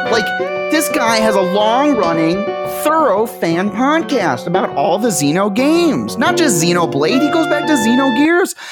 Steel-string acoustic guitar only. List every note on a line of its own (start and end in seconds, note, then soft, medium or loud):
0.00 1.42 F#3 soft
0.05 0.53 D2 medium
0.05 0.90 C4 medium
0.39 2.16 F#4 medium
0.56 1.04 D2 medium
0.90 1.94 C4 soft
1.07 1.56 D2 medium
1.43 3.49 F#3 soft
1.60 2.08 D2 medium
1.94 2.03 A3 medium
2.03 2.11 C4 soft
2.12 2.60 D2 medium
2.12 2.99 C4 medium
2.47 4.17 F#4 medium
2.64 3.12 D2 medium
2.99 4.00 C4 soft
3.17 3.64 D2 medium
3.52 5.57 F#3 soft
3.67 4.15 D2 medium
4.01 4.10 A3 medium
4.10 4.18 C4 soft
4.20 4.67 D2 medium
4.20 5.05 C4 medium
4.54 6.24 F#4 medium
4.71 5.19 D2 medium
5.06 6.24 C4 medium
5.23 5.71 D2 medium
5.58 6.26 F#3 soft
5.75 6.07 E2 medium
6.07 6.25 F#2 soft
6.26 6.74 G2 medium
6.26 8.25 D3 medium
6.26 7.62 B3 medium
6.26 7.12 D4 medium
6.26 6.60 F4 medium
6.61 8.25 F4 medium
6.78 7.26 G2 medium
7.12 8.17 D4 medium
7.28 7.76 G2 medium
7.63 8.25 B3 soft
7.81 8.25 G2 medium
8.17 8.25 D4 soft